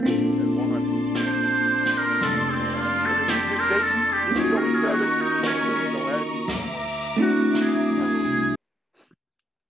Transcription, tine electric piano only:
X:1
M:4/4
L:1/8
Q:"Swing" 1/4=56
K:Bb
V:1 name="Tine electric piano"
[B,CDFA]8 | [B,_DEF_G]4 z [A,C=D=E^F]3 |]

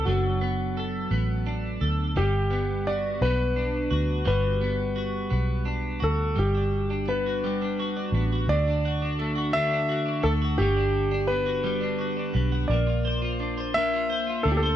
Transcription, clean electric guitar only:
X:1
M:6/8
L:1/16
Q:3/8=57
K:Glyd
V:1 name="Clean electric guitar"
[F,B,DA]2 B,2 A2 B,2 D2 A2 | G,2 B,2 F2 B,2 D2 F2 | [G,F]2 B,2 F2 B,2 D2 F2 | G, D2 D B, F G, D F D B, F |
D, D F D A, F D, D F D A, F | G, D2 D B, F G, D F D B, F | _B, =F =c F D c B, F c F D c |]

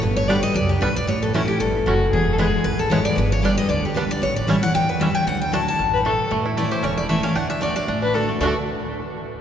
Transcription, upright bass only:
X:1
M:4/4
L:1/8
Q:"Swing" 1/4=229
K:D
V:1 name="Upright bass" clef=bass
G,,,4 C,,2 B,,,2 | A,,,4 G,,,2 F,,,2 | E,,,4 A,,,2 ^G,,,2 | G,,,4 D,,4 |
A,,,4 E,,4 | D,,4 A,,,4 | A,,,4 E,,,4 | D,,4 A,,,4 |
D,, z6 z |]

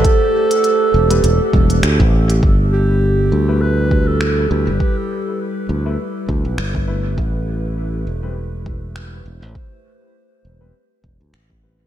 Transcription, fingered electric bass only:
X:1
M:4/4
L:1/16
Q:"Swing 16ths" 1/4=101
K:Gmix
V:1 name="Fingered electric bass" clef=bass
z6 E,,,2 E,,, z E,,,2 D,, A,,,3 | G,,,6 D,,8 D,, G,,, | z6 D,,2 z2 D,, B,,, G,,,4 | A,,,6 E,,,8 E,,, A,,, |
z6 E,,,2 z2 E,,, D,, A,,,4 |]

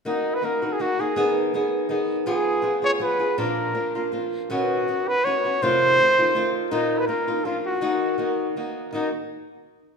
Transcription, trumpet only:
X:1
M:3/4
L:1/16
Q:"Swing" 1/4=162
K:Ebm
V:1 name="Trumpet"
E3 c B3 A G2 A2- | A2 z8 z2 | A6 d2 c4 | B8 z4 |
^F6 =B2 ^c4 | =c8- c2 z2 | E3 c B4 F z G2- | G8 z4 |
E2 z8 z2 |]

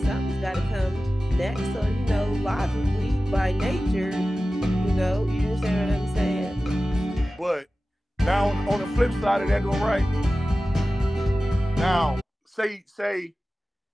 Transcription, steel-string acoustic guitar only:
X:1
M:4/4
L:1/16
Q:"Swing 16ths" 1/4=118
K:G
V:1 name="Steel-string acoustic guitar"
[C,G,CEG]2 [G,CEG] [CEG] [C,G,CEG]2 [G,CEG] [CEG]2 [CEG] [G,CEG]2 [C,G,CEG] [CEG] [G,CEG]2 | [G,,D,G,B,DG]2 [G,B,DG] [G,B,DG] [G,,D,G,B,DG]2 [G,B,DG] [G,B,DG]2 [G,B,DG] [G,B,DG]2 [G,,D,G,B,DG] [G,B,DG] [F,A,DF]2 | [D,F,A,DF]2 [F,A,DF] [A,DF] [D,F,A,DF]2 [F,A,DF] [A,DF]2 [A,DF] [F,A,DF]2 [D,F,A,DF]2 [F,A,DF]2 | [D,F,A,DF]2 [F,A,DF] [A,DF] [D,F,A,DF]2 [F,A,DF] [A,DF] z8 |
[G,B,DA]2 [G,B,DA]2 [G,B,DA] [B,DA] [G,B,DA]3 [B,DA] [G,B,DA]2 [G,B,DA]2 [G,B,DA] [B,DA] | [E,,B,,E,G,B,G]2 [E,G,B,G]2 [E,,B,,E,G,B,G]2 [E,G,B,G] [E,G,B,G]2 [E,G,B,G] [E,G,B,G]2 [E,,B,,E,G,B,G]2 [E,G,B,G] [G,B,G] |]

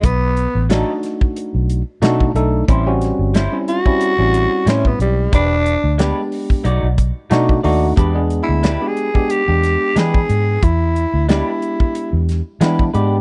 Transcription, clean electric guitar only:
X:1
M:4/4
L:1/8
Q:"Swing 16ths" 1/4=91
K:Bdor
V:1 name="Clean electric guitar"
z2 [F,D^DA] z3 [F,=D^DA] z | [=G,CE^B] z [G,CEB] z3 [G,CEB] z | [G,D=GB] z [^G,D=GB] z [A,^DF=d] z [A,^DF=d] [^DF=d] | [G,D=GB] z [^G,D=GB] z3 [^G,D=GB] z |
z2 [G,D=GB] z3 [^G,D=GB] [DGB] |]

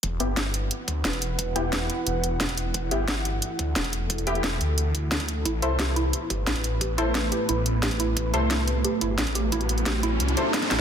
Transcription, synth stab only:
X:1
M:4/4
L:1/8
Q:1/4=177
K:Em
V:1 name="Synth stab"
z [B,EG] z6 | z [B,EG] z6 | z [B,EG] z6 | z [B,EG] z6 |
z [EAc] z6 | z [EAc] z6 | z [EAc] z6 | z4 z [EAc] z2 |]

